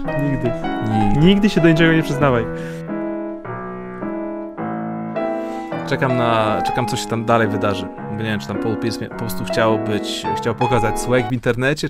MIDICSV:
0, 0, Header, 1, 2, 480
1, 0, Start_track
1, 0, Key_signature, 4, "major"
1, 0, Tempo, 566038
1, 46, Time_signature, 4, 2, 24, 8
1, 9582, End_track
2, 0, Start_track
2, 0, Title_t, "Grand piano"
2, 0, Program_c, 0, 0
2, 39, Note_on_c, 0, 40, 59
2, 67, Note_on_c, 0, 75, 81
2, 72, Note_on_c, 0, 63, 63
2, 356, Note_off_c, 0, 75, 0
2, 358, Note_off_c, 0, 63, 0
2, 380, Note_on_c, 0, 76, 76
2, 395, Note_on_c, 0, 64, 57
2, 422, Note_off_c, 0, 76, 0
2, 437, Note_off_c, 0, 64, 0
2, 459, Note_off_c, 0, 40, 0
2, 524, Note_on_c, 0, 54, 47
2, 527, Note_on_c, 0, 61, 45
2, 528, Note_on_c, 0, 56, 46
2, 529, Note_on_c, 0, 64, 51
2, 542, Note_on_c, 0, 78, 82
2, 555, Note_on_c, 0, 66, 64
2, 759, Note_off_c, 0, 78, 0
2, 766, Note_off_c, 0, 66, 0
2, 770, Note_on_c, 0, 79, 65
2, 848, Note_off_c, 0, 79, 0
2, 853, Note_on_c, 0, 80, 80
2, 862, Note_off_c, 0, 54, 0
2, 863, Note_off_c, 0, 61, 0
2, 864, Note_off_c, 0, 56, 0
2, 864, Note_off_c, 0, 64, 0
2, 866, Note_on_c, 0, 68, 68
2, 1002, Note_on_c, 0, 35, 54
2, 1303, Note_off_c, 0, 68, 0
2, 1334, Note_on_c, 0, 76, 84
2, 1344, Note_off_c, 0, 80, 0
2, 1352, Note_on_c, 0, 64, 68
2, 1421, Note_off_c, 0, 35, 0
2, 1483, Note_off_c, 0, 64, 0
2, 1490, Note_on_c, 0, 56, 50
2, 1491, Note_on_c, 0, 54, 51
2, 1493, Note_on_c, 0, 61, 47
2, 1495, Note_on_c, 0, 64, 58
2, 1777, Note_off_c, 0, 76, 0
2, 1807, Note_on_c, 0, 71, 71
2, 1824, Note_off_c, 0, 56, 0
2, 1825, Note_off_c, 0, 54, 0
2, 1826, Note_off_c, 0, 61, 0
2, 1827, Note_off_c, 0, 64, 0
2, 1829, Note_on_c, 0, 59, 52
2, 1969, Note_on_c, 0, 40, 60
2, 2253, Note_off_c, 0, 71, 0
2, 2265, Note_off_c, 0, 59, 0
2, 2384, Note_off_c, 0, 40, 0
2, 2440, Note_on_c, 0, 56, 52
2, 2446, Note_on_c, 0, 62, 45
2, 2453, Note_on_c, 0, 64, 57
2, 2779, Note_off_c, 0, 56, 0
2, 2782, Note_off_c, 0, 62, 0
2, 2786, Note_off_c, 0, 64, 0
2, 2923, Note_on_c, 0, 35, 60
2, 3341, Note_off_c, 0, 35, 0
2, 3403, Note_on_c, 0, 56, 51
2, 3408, Note_on_c, 0, 64, 57
2, 3409, Note_on_c, 0, 62, 48
2, 3740, Note_off_c, 0, 56, 0
2, 3743, Note_off_c, 0, 64, 0
2, 3744, Note_off_c, 0, 62, 0
2, 3881, Note_on_c, 0, 33, 62
2, 3886, Note_on_c, 0, 45, 60
2, 4299, Note_off_c, 0, 33, 0
2, 4302, Note_off_c, 0, 45, 0
2, 4367, Note_on_c, 0, 57, 51
2, 4370, Note_on_c, 0, 59, 48
2, 4370, Note_on_c, 0, 62, 45
2, 4373, Note_on_c, 0, 60, 46
2, 4376, Note_on_c, 0, 67, 59
2, 4376, Note_on_c, 0, 76, 79
2, 4389, Note_on_c, 0, 64, 60
2, 4702, Note_off_c, 0, 57, 0
2, 4704, Note_off_c, 0, 59, 0
2, 4704, Note_off_c, 0, 62, 0
2, 4705, Note_off_c, 0, 60, 0
2, 4707, Note_off_c, 0, 67, 0
2, 4824, Note_off_c, 0, 64, 0
2, 4843, Note_on_c, 0, 28, 60
2, 4844, Note_on_c, 0, 40, 60
2, 4851, Note_on_c, 0, 74, 78
2, 4863, Note_on_c, 0, 62, 58
2, 4864, Note_off_c, 0, 76, 0
2, 4923, Note_off_c, 0, 74, 0
2, 4933, Note_off_c, 0, 62, 0
2, 5169, Note_on_c, 0, 76, 91
2, 5179, Note_on_c, 0, 64, 66
2, 5260, Note_off_c, 0, 28, 0
2, 5261, Note_off_c, 0, 40, 0
2, 5318, Note_on_c, 0, 57, 52
2, 5318, Note_on_c, 0, 59, 47
2, 5320, Note_on_c, 0, 60, 51
2, 5321, Note_on_c, 0, 62, 48
2, 5325, Note_on_c, 0, 67, 59
2, 5540, Note_off_c, 0, 76, 0
2, 5545, Note_off_c, 0, 64, 0
2, 5573, Note_on_c, 0, 79, 67
2, 5648, Note_off_c, 0, 79, 0
2, 5657, Note_off_c, 0, 59, 0
2, 5658, Note_off_c, 0, 57, 0
2, 5658, Note_off_c, 0, 60, 0
2, 5658, Note_on_c, 0, 80, 87
2, 5659, Note_off_c, 0, 62, 0
2, 5661, Note_off_c, 0, 67, 0
2, 5671, Note_on_c, 0, 68, 68
2, 5798, Note_on_c, 0, 44, 63
2, 6217, Note_off_c, 0, 44, 0
2, 6287, Note_on_c, 0, 56, 51
2, 6291, Note_on_c, 0, 58, 46
2, 6292, Note_on_c, 0, 61, 46
2, 6294, Note_on_c, 0, 59, 44
2, 6294, Note_on_c, 0, 66, 55
2, 6622, Note_off_c, 0, 56, 0
2, 6624, Note_off_c, 0, 58, 0
2, 6624, Note_off_c, 0, 61, 0
2, 6625, Note_off_c, 0, 59, 0
2, 6625, Note_off_c, 0, 66, 0
2, 6764, Note_on_c, 0, 37, 59
2, 7180, Note_off_c, 0, 37, 0
2, 7240, Note_on_c, 0, 59, 51
2, 7241, Note_on_c, 0, 61, 47
2, 7246, Note_on_c, 0, 62, 46
2, 7248, Note_on_c, 0, 65, 57
2, 7536, Note_off_c, 0, 80, 0
2, 7542, Note_off_c, 0, 68, 0
2, 7578, Note_off_c, 0, 59, 0
2, 7578, Note_off_c, 0, 61, 0
2, 7581, Note_off_c, 0, 62, 0
2, 7582, Note_off_c, 0, 65, 0
2, 7725, Note_on_c, 0, 42, 60
2, 8054, Note_on_c, 0, 76, 74
2, 8071, Note_on_c, 0, 64, 55
2, 8140, Note_off_c, 0, 42, 0
2, 8200, Note_off_c, 0, 64, 0
2, 8208, Note_on_c, 0, 56, 50
2, 8209, Note_on_c, 0, 57, 47
2, 8210, Note_on_c, 0, 59, 44
2, 8213, Note_on_c, 0, 64, 48
2, 8215, Note_on_c, 0, 66, 53
2, 8541, Note_off_c, 0, 56, 0
2, 8542, Note_off_c, 0, 57, 0
2, 8542, Note_off_c, 0, 59, 0
2, 8544, Note_off_c, 0, 64, 0
2, 8545, Note_off_c, 0, 66, 0
2, 8687, Note_on_c, 0, 37, 59
2, 8687, Note_on_c, 0, 81, 91
2, 8705, Note_on_c, 0, 69, 68
2, 8706, Note_off_c, 0, 76, 0
2, 8758, Note_off_c, 0, 81, 0
2, 8774, Note_off_c, 0, 69, 0
2, 8998, Note_on_c, 0, 80, 108
2, 9021, Note_on_c, 0, 68, 73
2, 9101, Note_off_c, 0, 37, 0
2, 9168, Note_on_c, 0, 56, 50
2, 9175, Note_on_c, 0, 57, 48
2, 9177, Note_on_c, 0, 59, 49
2, 9178, Note_on_c, 0, 64, 46
2, 9180, Note_on_c, 0, 66, 60
2, 9458, Note_off_c, 0, 68, 0
2, 9486, Note_on_c, 0, 78, 82
2, 9489, Note_off_c, 0, 66, 0
2, 9495, Note_off_c, 0, 80, 0
2, 9501, Note_off_c, 0, 56, 0
2, 9502, Note_on_c, 0, 66, 57
2, 9505, Note_off_c, 0, 57, 0
2, 9506, Note_off_c, 0, 59, 0
2, 9506, Note_off_c, 0, 64, 0
2, 9582, Note_off_c, 0, 66, 0
2, 9582, Note_off_c, 0, 78, 0
2, 9582, End_track
0, 0, End_of_file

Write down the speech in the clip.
Nigdy. Nigdy. Nigdy się do niczego nie przyznawaj. Czekam na, czekam co się tam dalej wydarzy. Nie wiem, czy tam Paul Pierce po prostu chciał być, chciał pokazać swag w internecie,